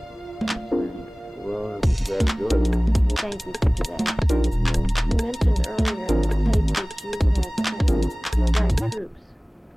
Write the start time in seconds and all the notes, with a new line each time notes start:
Already playing: F4 A#4 D5 F5
0.41 high conga
0.49 clap
0.71 C4 D4 F4 G#4 A#4
1.83 D#1 A#5, kick, crash, cabasa
1.98 D#1, closed hi-hat, cabasa
2.06 closed hi-hat, cabasa
2.20 kick, closed hi-hat, high conga, cabasa
2.28 clap, cabasa
2.50 A#1 D4 D#4 F4 G4 A#4, closed hi-hat, cabasa
2.65 closed hi-hat, cabasa
2.73 cross-stick, cabasa
2.87 high conga
2.95 kick, closed hi-hat, cabasa
3.10 closed hi-hat, cabasa
3.18 clap, cabasa
3.32 cross-stick, closed hi-hat
3.40 closed hi-hat, cabasa
3.55 cross-stick, closed hi-hat, cabasa
3.62 D#1, kick, cabasa
3.77 D#1, closed hi-hat, cabasa
3.85 closed hi-hat, cabasa
3.99 closed hi-hat, high conga, cabasa
4.07 clap, cabasa
4.22 kick, cross-stick
4.29 A#1 D4 D#4 F4 G4 A#4, closed hi-hat, cabasa
4.44 closed hi-hat, cabasa
4.52 D#1, cabasa
4.67 clap
4.74 cross-stick, closed hi-hat, cabasa
4.89 closed hi-hat, cabasa
4.97 clap, cabasa
5.11 kick, closed hi-hat
5.19 cross-stick, closed hi-hat, cabasa
5.34 closed hi-hat, cabasa
5.41 A#1, kick, cabasa
5.56 A#1, closed hi-hat, cabasa
5.64 closed hi-hat, cabasa
5.78 kick, closed hi-hat, high conga, cabasa
5.86 clap, cabasa
6.09 G#1 C4 D4 F4 G#4 A#4, closed hi-hat, cabasa
6.23 closed hi-hat, cabasa
6.31 cross-stick, cabasa
6.46 high conga
6.53 kick, closed hi-hat, cabasa
6.68 closed hi-hat, cabasa
6.76 clap, cabasa
6.91 cross-stick, closed hi-hat
6.98 closed hi-hat, cabasa
7.13 cross-stick, closed hi-hat, cabasa
7.21 A#1, kick, cabasa
7.35 A#1, closed hi-hat, cabasa
7.43 closed hi-hat, cabasa
7.58 closed hi-hat, high conga, cabasa
7.66 clap, cabasa
7.80 kick, cross-stick
7.88 G#1 C4 D4 F4 G#4 A#4, closed hi-hat, cabasa
8.03 closed hi-hat, cabasa
8.10 cabasa
8.25 clap, cabasa
8.33 A#1, cross-stick, closed hi-hat, cabasa
8.47 closed hi-hat, cabasa
8.55 clap, cabasa
8.70 F1, kick, closed hi-hat, cabasa
8.77 A#2, cross-stick, closed hi-hat, cabasa
8.92 closed hi-hat, cabasa